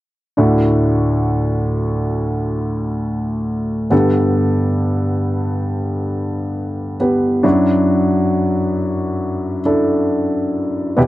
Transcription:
0.37 D2 A2 D4 E4 F#4
3.90 G2 D3 B3 G4 A4
7.00 B3 G4 B4
7.43 F#2 F#3 D4 E4 F#4
9.65 D4 E4 A4
10.97 E2 B2 B3 E4 G4

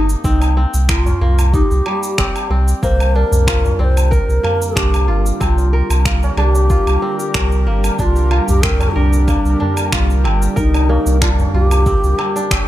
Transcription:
Already playing: G1 A#3 C4 D#4 A#4
0.09 cabasa
0.23 C2 C4 D#4, kick, cabasa
0.40 tabla tin, cabasa, low woodblock
0.57 C4
0.74 C2, cabasa
0.88 F4 A#4, finger snap, kick, cabasa, low woodblock
1.06 tabla na, tabla ge, cabasa
1.21 C2 A#3
1.38 tabla tin, cabasa, low woodblock
1.53 D#4 G4, kick, cabasa
1.71 C2, cabasa
1.86 G3, tabla tin, low woodblock
2.03 cabasa
2.18 G1 C4, finger snap, kick, tabla na, cabasa
2.36 cabasa, low woodblock
2.50 C2 C4, tabla na, tabla tin
2.68 cabasa
2.81 C2 D3 G3 A#3 G4 A#4 C5, kick, cabasa
3.00 cabasa, low woodblock
3.15 D4 A#4
3.32 C2, tabla ge, cabasa
3.47 F4, finger snap, kick, cabasa, low woodblock
3.64 tabla na, tabla ge, cabasa
3.79 C2 C4 D5
3.84 C5
3.97 cabasa, low woodblock
4.11 A#4, kick, tabla tin, cabasa
4.28 C2, cabasa
4.43 A#3, tabla ge, low woodblock
4.62 cabasa
4.76 C2 D4 G4, finger snap, kick, cabasa
4.94 cabasa, low woodblock
5.08 G1 F4
5.26 cabasa
5.40 C2 C4 G4, kick, cabasa, low woodblock
5.45 F4
5.58 tabla tin, cabasa
5.73 A#4
5.90 C2, cabasa, low woodblock
6.05 A#3, finger snap, kick, cabasa
6.23 tabla na, cabasa
6.37 C2 D4 G#4, low woodblock
6.42 G4
6.55 tabla tin, cabasa
6.70 F4, kick, cabasa
6.87 C2, cabasa, low woodblock
7.02 C4, tabla tin
7.20 cabasa
7.34 C2 A#4, finger snap, kick, tabla na, cabasa, low woodblock
7.52 cabasa
7.66 G1 A#3, tabla tin
7.84 cabasa, low woodblock
7.99 C2 D4 F4 G4, kick, cabasa
8.16 cabasa
8.31 F4, low woodblock
8.48 C2 G4, tabla ge, cabasa
8.63 C4 A#4, finger snap, kick, cabasa
8.80 tabla na, tabla ge, cabasa, low woodblock
8.96 C2 D4 A#4
9.13 cabasa
9.28 A#3, kick, tabla tin, cabasa, low woodblock
9.45 C2, cabasa
9.60 D4, tabla ge
9.77 cabasa, low woodblock
9.92 C2 F4, finger snap, kick, cabasa
10.10 cabasa
10.24 G1 C4, low woodblock
10.42 cabasa
10.56 C2 D#4 A#4, kick, cabasa
10.74 tabla tin, cabasa, low woodblock
10.89 A#3, tabla na
11.06 C2, tabla na, cabasa
11.22 D4 F4, finger snap, kick, cabasa, low woodblock
11.39 tabla na, tabla ge, cabasa
11.54 C2 F4 G4
11.71 tabla tin, cabasa, low woodblock
11.86 C4, kick, cabasa
12.03 C2, cabasa
12.18 C4, tabla tin, low woodblock
12.36 D4, cabasa
12.51 G1 C4, finger snap, kick, tabla na, cabasa

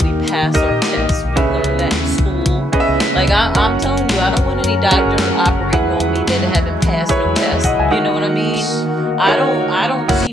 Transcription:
Already playing: D#3 A#3 D#4 G4 A#4 G5
0.00 D#2, kick, closed hi-hat
0.28 closed hi-hat
0.42 D#3
0.54 D#2 D#4 G4 A#4 D#5, kick, closed hi-hat
0.70 A#2
0.82 snare, closed hi-hat
0.97 A#1
1.09 A#1, kick, closed hi-hat
1.24 B1
1.36 C#2 C#3 B3 C#4 E4 G#4 B4 E5, kick, closed hi-hat
1.63 C#2, closed hi-hat
1.79 closed hi-hat
1.91 D#2, snare, closed hi-hat
2.18 C#2, kick, closed hi-hat
2.46 C#3, kick, closed hi-hat
2.72 C#4 G#4 B4 D#5, kick, closed hi-hat
2.80 E5
2.88 C#2
3.00 snare, closed hi-hat
3.16 C#2
3.27 F#1, kick, closed hi-hat
3.42 E1
3.55 F#1 F#3 C#4 F#4 A#4 F#5, kick, closed hi-hat
3.81 F#1, closed hi-hat
3.97 closed hi-hat
4.09 A#1, snare, closed hi-hat
4.37 F#1, kick, closed hi-hat
4.63 F#2, closed hi-hat
4.91 C#4 F#4 G#4 F#5, kick, closed hi-hat
4.98 A#4
5.05 F#1
5.18 F#2, snare, closed hi-hat
5.46 F#1, kick, closed hi-hat
5.60 F#1
5.72 E2 E3 F#3 G#3 E4 G#4 B4 F#5, kick, closed hi-hat
5.99 E2, closed hi-hat
6.16 closed hi-hat
6.27 F#2, snare, closed hi-hat
6.55 E2, kick, closed hi-hat
6.82 E3, kick, closed hi-hat
7.09 E4 G#4 B4 C#5, kick, closed hi-hat
7.25 E2
7.36 C#5 E5, snare, closed hi-hat
7.52 E2
7.64 B1 D#5 F#5, kick, closed hi-hat
7.79 C#2 E5 G#5
7.91 D#3 A#3 D#4 F#4 A#4 F#5
9.27 D#4 F#4 A#4 C#5
10.08 F#1 C#3 F#3 A#3 E4 F#4 A#4 C#5 F#5, kick, closed hi-hat, crash

